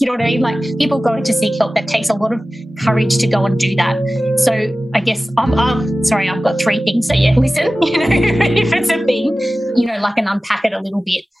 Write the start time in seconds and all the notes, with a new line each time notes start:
0.19 D3 F3 A3
0.23 C4 E4 A4
1.21 C5
1.87 D5
2.81 C#3 G#3 A#3
2.85 C3 F4 A#4
3.83 C#5
4.16 C5
4.49 A#4
5.42 D2 D3 F3 A3
5.46 C4 E4 A4
6.44 C5
7.09 C2 D5
7.42 D5
7.60 A4 C5
7.75 F4 A4
7.93 D4 F4
8.04 A#1 G#3 A#3 C#4 A#4
8.12 F4
9.04 C#5
9.37 C5
9.69 A#4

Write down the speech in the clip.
You know what I mean? Like people going to seek help, that takes a lot of courage to go and do that. So I guess I'm, I'm sorry, I've got three things. So yeah, listen, you know, if it's a thing, you know, like and unpack it a little bit.